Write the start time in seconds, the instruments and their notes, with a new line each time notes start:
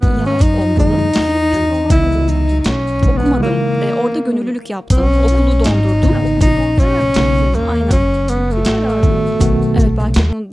Already playing: upright bass G#2, tine electric piano D#3 G#3 F#4 A#4, tenor saxophone B3
0.02 kick, low conga, maracas, shaker
0.25 tenor saxophone C#4, maracas
0.39 upright bass F#2, tenor saxophone D#4, kick, closed hi-hat, maracas
0.61 maracas
0.76 tine electric piano D#3 G#3 A#3 G#4, tenor saxophone D#4, kick, low conga, maracas, shaker
0.99 high conga, maracas
1.14 upright bass E2, snare, closed hi-hat, maracas
1.37 maracas
1.53 low conga, maracas, shaker
1.74 maracas
1.89 upright bass C#2, tine electric piano C#3 E3 B3 D#5, tenor saxophone E4, kick, closed hi-hat, maracas
2.12 high conga, maracas
2.28 tenor saxophone D#4, high conga, maracas, shaker
2.49 maracas
2.60 tenor saxophone D#4
2.64 upright bass B1, tenor saxophone C#4, snare, closed hi-hat, maracas
2.87 maracas
3.02 tine electric piano E3 G#3 A#3 D#4, kick, high conga, low conga, maracas, shaker
3.17 tenor saxophone B3
3.25 maracas
3.39 tine electric piano C#3 G#3 A#3 E4, tenor saxophone A#3
4.90 upright bass B1, tenor saxophone C#4, kick, closed hi-hat, maracas
5.13 maracas
5.28 closed hi-hat, shaker, maracas
5.51 maracas
5.64 upright bass G#1, tenor saxophone D#4, snare, closed hi-hat, maracas
5.88 maracas
6.02 tine electric piano C#3 A#3 B3 C#4, kick, low conga, shaker, maracas
6.11 tine electric piano D#4
6.26 maracas
6.40 upright bass A#1, tenor saxophone D#4, kick, closed hi-hat, maracas
6.62 maracas
6.78 tenor saxophone C#4, kick, maracas, shaker
7.00 high conga, maracas
7.14 upright bass B1, tine electric piano C#3 A#3 B3 D#4, snare, closed hi-hat, maracas
7.38 maracas
7.53 upright bass D#2, tenor saxophone A#3, low conga, maracas, shaker
7.75 maracas
7.91 upright bass F#1, tenor saxophone C#4, kick, closed hi-hat, maracas
8.14 maracas
8.28 tenor saxophone B3, closed hi-hat, shaker, maracas
8.51 tenor saxophone A3, maracas
8.65 upright bass A1, snare, closed hi-hat, maracas
8.89 maracas
9.02 tine electric piano D#3 A3 B3 E4, kick, low conga, shaker, maracas
9.10 tine electric piano F#4
9.26 maracas
9.39 upright bass B1, tine electric piano D#3 A3 B3 F#4, kick, closed hi-hat, maracas
9.62 maracas
9.78 kick, maracas, shaker
10.00 high conga, maracas
10.14 upright bass D#2, snare, closed hi-hat, maracas